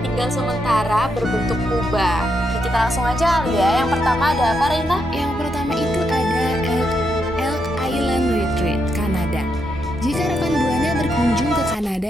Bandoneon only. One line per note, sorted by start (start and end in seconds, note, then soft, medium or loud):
1.24 1.55 F#5 medium
1.59 1.64 F5 medium
1.65 2.03 D#5 medium
2.06 2.12 D#5 medium
2.20 2.59 F5 medium
2.61 2.90 F#5 medium
2.90 2.96 F5 medium
3.03 3.32 D#5 medium
3.31 3.37 F5 medium
3.45 3.84 E5 medium
3.87 3.99 G5 medium
4.02 4.14 A5 medium
4.29 4.81 G#5 medium
5.71 6.09 E5 medium
6.11 6.50 A5 medium
6.53 6.59 G5 medium
6.67 6.73 F5 medium
6.80 7.20 E5 medium
7.22 7.28 C5 medium
7.36 7.75 D5 medium
7.78 7.84 E5 medium
7.91 8.70 F5 medium
10.13 10.55 D5 medium
10.54 10.92 A5 medium
10.95 11.01 G#5 medium
11.09 11.41 F5 medium
11.44 11.51 F5 medium
11.50 11.74 E5 medium